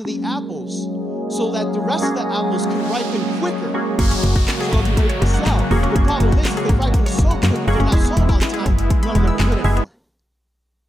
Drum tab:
CC |----------------|----------------|x---------------|----------------|
HH |----------------|----------------|xxxxxxxxxxxxxxox|xxxxxxxxxxxxxxox|
CP |----------------|----------------|----x-------x---|----x-------x---|
SD |----------------|----------------|----o-------o---|----o-------o---|
BD |----------------|----------------|o--o--o-o-------|o--o--o-o-o-----|

CC |----------------|
HH |xxxxxxxxxxxxxxox|
CP |----x-------x---|
SD |----o-------o---|
BD |o--o--o-o-------|